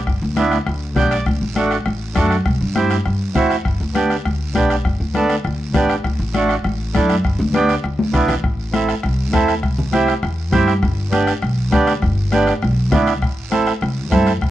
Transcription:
0.07 G1, bombo low, bombo rim, high conga, long guiro
0.22 D2
0.37 B3 D4 E4, bombo rim, high conga, short guiro
0.52 bombo rim, short guiro
0.67 D2, bombo rim, high conga, long guiro
0.96 B1 B3 D4 G4 G5, bombo low, bombo rim, high conga, low conga, short guiro
1.11 D5, bombo rim, short guiro
1.26 D2, bombo low, bombo rim, high conga, long guiro
1.42 A1
1.55 A3 D4 F#4, bombo rim, high conga, short guiro
1.71 bombo rim, short guiro
1.86 A1, bombo rim, high conga, long guiro
2.15 F#2 A3 D4 F#4, bombo low, bombo rim, high conga, short guiro
2.31 bombo rim, short guiro
2.45 C2, bombo low, bombo rim, high conga, long guiro
2.61 G2
2.75 C4 E4 G4, bombo rim, high conga, short guiro
2.90 bombo rim, short guiro
3.05 G2, bombo rim, high conga, long guiro
3.35 E2 C4 E4 F#4, bombo low, bombo rim, high conga, low conga, short guiro
3.50 bombo rim, short guiro
3.65 G1, bombo low, bombo rim, high conga, long guiro
3.81 D2
3.95 B3 D4 G4, bombo rim, high conga, short guiro
4.10 bombo rim, short guiro
4.25 D2, bombo rim, high conga, long guiro
4.55 B1 B3 D4 G4, bombo low, bombo rim, high conga, short guiro
4.70 bombo rim, short guiro
4.85 G1, bombo low, bombo rim, high conga, long guiro
5.00 D2
5.15 B3 D4 A4, bombo rim, high conga, short guiro
5.30 bombo rim, short guiro
5.44 D2, bombo rim, high conga, long guiro
5.74 A1 B3 D4 G4, bombo low, bombo rim, high conga, low conga, short guiro
5.89 bombo rim, short guiro
6.05 D2, bombo low, bombo rim, high conga, long guiro
6.19 A1
6.34 A3 D4 F#4, bombo rim, high conga, short guiro
6.49 bombo rim, short guiro
6.64 A1, bombo rim, high conga, long guiro
6.94 F#2 A3 D4 E4, bombo low, bombo rim, high conga, short guiro
7.09 bombo rim, short guiro
7.24 G1, bombo low, bombo rim, high conga, long guiro
7.38 D2, low conga
7.53 B3 D4 G4, bombo rim, high conga, short guiro
7.69 bombo rim, short guiro
7.84 D2, bombo rim, high conga, long guiro
7.99 high conga
8.13 B1 B3 D4 E4, bombo low, bombo rim, low conga, short guiro
8.28 bombo rim, low conga, short guiro
8.43 A1, bombo low, bombo rim, high conga, long guiro
8.73 C4 E4 A4, bombo rim, high conga, short guiro
8.89 bombo rim, short guiro
9.03 C2, bombo rim, high conga, long guiro
9.33 E2 C4 E4 A4, bombo low, bombo rim, high conga, short guiro
9.48 bombo rim, short guiro
9.63 C2, bombo low, bombo rim, high conga
9.78 low conga
9.92 C4 E4 G4, bombo rim, high conga, short guiro
10.08 bombo rim, short guiro
10.23 E2, bombo rim, high conga, long guiro
10.52 G2 C4 E4 G4, bombo low, bombo rim, high conga, low conga, short guiro
10.68 bombo rim, short guiro
10.82 G1, bombo low, bombo rim, high conga, long guiro
11.11 B3 D4 G4, bombo rim, high conga, short guiro
11.27 bombo rim, short guiro
11.42 B1, bombo rim, high conga, long guiro
11.71 D2 B3 D4 G4, bombo low, bombo rim, high conga, short guiro
11.87 bombo rim, short guiro
12.02 G1, bombo low, bombo rim, high conga, long guiro
12.32 B3 D4 G4, bombo rim, high conga, short guiro
12.47 bombo rim, short guiro
12.62 B1, bombo rim, high conga, long guiro
12.92 D2 B3 D4 E4, bombo low, bombo rim, high conga, low conga, short guiro
13.07 bombo rim, short guiro
13.22 A1, bombo low, bombo rim, high conga, long guiro
13.51 C4 E4 A4, bombo rim, high conga, short guiro
13.66 bombo rim, short guiro
13.81 C2, bombo rim, high conga, long guiro
14.11 G2 C4 E4 A4, bombo low, bombo rim, high conga, short guiro
14.27 bombo rim, short guiro
14.42 C2, bombo low, bombo rim, high conga, long guiro

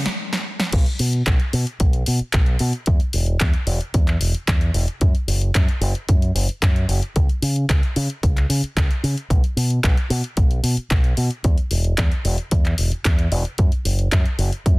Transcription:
0.06 muted fingered electric bass stroke, snare, closed hi-hat
0.33 snare
0.60 snare
0.73 B1, kick, closed hi-hat, crash
0.86 closed hi-hat
0.99 B2, open hi-hat
1.13 closed hi-hat
1.26 B1, kick, clap, closed hi-hat
1.40 closed hi-hat
1.53 B2, open hi-hat
1.67 closed hi-hat
1.80 B1, kick, closed hi-hat
1.93 closed hi-hat
2.06 B2, open hi-hat
2.19 muted fingered electric bass stroke, closed hi-hat
2.33 B1, kick, clap, closed hi-hat
2.46 closed hi-hat
2.59 B2, open hi-hat
2.73 closed hi-hat
2.86 E2, kick, closed hi-hat
3.00 closed hi-hat
3.13 E1, open hi-hat
3.26 closed hi-hat
3.40 E2, kick, clap, closed hi-hat
3.54 closed hi-hat
3.67 E1, open hi-hat
3.81 closed hi-hat
3.94 E2, kick, closed hi-hat
4.08 clap, closed hi-hat
4.20 E1, open hi-hat
4.33 muted fingered electric bass stroke, closed hi-hat
4.48 E2, kick, clap, closed hi-hat
4.61 closed hi-hat
4.74 E1, open hi-hat
4.88 closed hi-hat
5.01 F#2, kick, closed hi-hat
5.15 closed hi-hat
5.28 F#1, open hi-hat
5.42 closed hi-hat
5.55 F#2, kick, clap, closed hi-hat
5.69 closed hi-hat
5.81 F#1, open hi-hat
5.95 closed hi-hat
6.09 F#2, kick, closed hi-hat
6.22 closed hi-hat
6.35 F#1, open hi-hat
6.49 muted fingered electric bass stroke, closed hi-hat
6.62 F#2, kick, clap, closed hi-hat
6.76 closed hi-hat
6.88 F#1, open hi-hat
7.03 closed hi-hat
7.16 C#2, kick, closed hi-hat
7.29 closed hi-hat
7.42 C#3, open hi-hat
7.56 closed hi-hat
7.69 C#2, kick, clap, closed hi-hat
7.83 closed hi-hat
7.96 C#3, open hi-hat
8.10 closed hi-hat
8.23 C#2, kick, closed hi-hat
8.37 clap, closed hi-hat
8.49 C#3, open hi-hat
8.63 muted fingered electric bass stroke, closed hi-hat
8.77 C#2, kick, clap, closed hi-hat
8.91 closed hi-hat
9.03 C#3, open hi-hat
9.18 closed hi-hat
9.30 B1, kick, closed hi-hat
9.44 closed hi-hat
9.57 B2, open hi-hat
9.70 closed hi-hat
9.84 B1, kick, clap, closed hi-hat
9.97 closed hi-hat
10.10 B2, open hi-hat
10.24 closed hi-hat
10.37 B1, kick, closed hi-hat
10.51 closed hi-hat
10.63 B2, open hi-hat
10.77 muted fingered electric bass stroke, closed hi-hat
10.91 B1, kick, clap, closed hi-hat
11.04 closed hi-hat
11.17 B2, open hi-hat
11.31 closed hi-hat
11.44 E2, kick, closed hi-hat
11.58 closed hi-hat
11.71 E1, open hi-hat
11.84 closed hi-hat
11.98 E2, kick, clap, closed hi-hat
12.12 closed hi-hat
12.25 E1, open hi-hat
12.38 closed hi-hat
12.51 E2, kick, closed hi-hat
12.65 clap, closed hi-hat
12.78 E1, open hi-hat
12.92 muted fingered electric bass stroke, closed hi-hat
13.05 E2, kick, clap, closed hi-hat
13.19 closed hi-hat
13.32 E1, open hi-hat
13.45 closed hi-hat
13.58 F#2, kick, closed hi-hat
13.72 closed hi-hat
13.85 F#1, open hi-hat
13.99 closed hi-hat
14.12 F#2, kick, clap, closed hi-hat
14.26 closed hi-hat
14.38 F#1, open hi-hat
14.53 closed hi-hat
14.66 F#2, kick, closed hi-hat

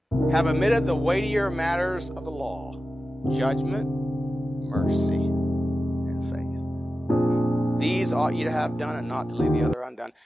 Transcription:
0.11 C2 C3
0.17 D#3 D4
0.22 A#4
3.24 C3 D3 C4 G4
4.75 F2 C3
4.80 G#3 D#4
4.86 G4
7.09 A#2 F3 C4 D4 G#4
9.38 D#2 D3 D#3 F4 G4

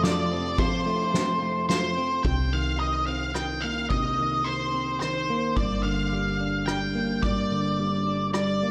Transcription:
Already playing: F2 C3 F3 A3 C4 F4 A4
0.04 F4 D5, snare, ride
0.31 C4
0.58 F2 C5, kick, ride
0.86 A3, ride
1.14 C4, snare, ride
1.42 A3
1.69 F4 C5, snare, ride
1.97 C4
2.23 C2 C3 G5, kick, ride
2.53 D#3 F5
2.80 D#3 D#5, ride
3.06 C4 F5
3.34 D#3 G5, cross-stick, ride
3.61 A#3 F5, ride
3.90 C3 D#5, kick, ride
4.19 D#3
4.44 D#3 C5, ride
4.74 C4
5.00 D#3 C5, cross-stick, ride
5.30 A#3
5.56 G1 G2 D5, kick, ride
5.83 D3 F5
6.12 G3, ride
6.40 D4
6.66 G3 G5, cross-stick, ride
6.95 A#3, ride
7.22 G2 D5, kick, ride
7.51 D3
7.79 G3, ride
8.07 D4
8.33 G3 D5, cross-stick, ride
8.63 A#3

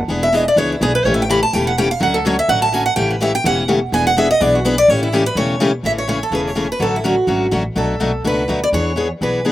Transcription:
0.08 E1 E3 B3 D4 G#4
0.23 E5
0.33 E3 B3 D4 G#4 D#5
0.48 D5
0.56 C#2 E3 B3 D4 G#4 C#5
0.72 E4
0.81 B1 E3 B3 D4 G#4
0.95 B4
1.05 A1 C#3 E3 A3 C#4 G4 C#5
1.14 E5
1.22 G5
1.29 C#3 E3 A3 C#4 G4 B5
1.43 A5
1.53 E1 C#3 E3 A3 C#4 G4 G5
1.67 F#5
1.78 C#3 E3 A3 C#4 G4 G5
1.91 F5
2.00 D2 D3 F#3 A3 C#4 F#4 F#5
2.14 A4
2.25 D3 F#3 A3 C#4 F#4 C#5
2.39 E5
2.48 A1 D3 F#3 A3 C#4 F#4 F#5
2.62 A5
2.72 D3 F#3 A3 C#4 F#4 G#5
2.86 F#5
2.96 A1 C#3 E3 A3 C#4 G4 G5
3.10 B4
3.21 C#3 E3 A3 C#4 G4 E5
3.35 G5
3.44 E1 C#3 E3 A3 C#4 G4 F#5
3.68 C#3 E3 A3 C#4 G4
3.92 E1 E3 B3 D4 G#4 G#5
4.07 F#5
4.16 E3 B3 D4 G#4 E5
4.31 D#5
4.40 B1 E3 B3 D4 G#4 D5
4.55 F#4
4.65 E3 B3 D4 G#4 B4
4.78 D5
4.88 A1 C#3 E3 A3 C#4 G4 C#5
5.03 E4
5.13 C#3 E3 A3 C#4 G4
5.26 B4
5.35 E1 C#3 E3 A3 C#4 G4 C#5
5.60 C#3 E3 A3 C#4 G4
5.83 A1 C#3 E3 A3 C#4 G#4 E5
5.98 C#5
6.08 C#3 E3 A3 C#4 G#4 C#5
6.23 A4
6.31 E1 C#3 E3 A3 C#4 G#4 B4
6.47 C#5
6.55 C#3 E3 A3 C#4 G#4
6.72 B4
6.79 A1 D3 F#3 A3 C#4 F#4 A4
6.96 E4
7.04 D3 F#3 A3 C#4 F#4
7.27 G#1 D3 F#3 A3 C#4 F#4
7.51 A1 D3 F#3 A3 C#4 F#4
7.75 B1 B2 F#3 A3 D4 F#4 A4
8.00 B1 B2 F#3 A3 D4 F#4
8.24 C#2 B2 F#3 A3 D4 F#4 B4
8.48 D2 B2 F#3 A3 D4 F#4
8.64 D5
8.72 E2 E3 B3 D4 G#4 C#5
8.96 E3 B3 D4 G#4
9.21 B1 E3 B3 D4 G#4 B4
9.45 E3 B3 D4 G#4

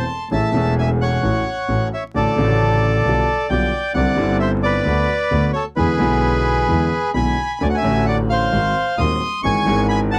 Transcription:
Already playing: A5 C6
0.31 A1 A2 E3 A3 C#4 G#4 E5 A5
0.52 E1 E2 E3 A3 C#4
0.56 G#4
0.79 E5 G#5
1.01 C#5 F#5
1.23 A1 A2 E3 A3 C#4 F#4
1.69 A1 A2 E3 A3 C#4 F#4
1.93 C#5 E5
2.14 A1 A2 D3 A3 C#4 F#4 A4 D5
2.36 A1 A2 C#3 D3 A3
2.40 F#4
3.05 B1 B2 D3 G3 B3 F4
3.50 B1 B2 D3 G3 B3 F4 D5 G5
3.94 C2 C3 D3 G3 C4 E4 D5 F#5
4.15 G1 G2 D3 G3 C4 E4
4.40 C5 E5
4.63 B4 D5
4.85 D2 D3 A3 B3 F#4
5.31 D2 D3 A3 B3 F#4
5.53 A4 C#5
5.76 E2 D3 E3 G#3 B3 E4 G#4 B4
5.98 B1 B2 D3 G#3 B3 E4
6.68 E2 D3 E3 G#3 B3 E4
7.14 B1 B2 D3 G#3 B3 E4 G#5 B5
7.60 D2 D3 A3 C#4 F#4 D5 G#5
7.69 F#5
7.75 E5 G#5
7.82 A1 A2 D3 A3 C#4
7.86 F#4
8.06 D5 F#5
8.30 C5 F5
8.52 G#1 G#2 D#3 G#3 C4 F#4
8.98 D#1 D#2 D#3 G#3 C4 F#4 C6 D#6
9.43 G#1 G#2 E3 G#3 C#4 G#4 G#5 C#6
9.65 G#1 G#2 E3 G#3 C#4
9.69 G#4
9.88 G#5 B5
10.11 F#5 A5

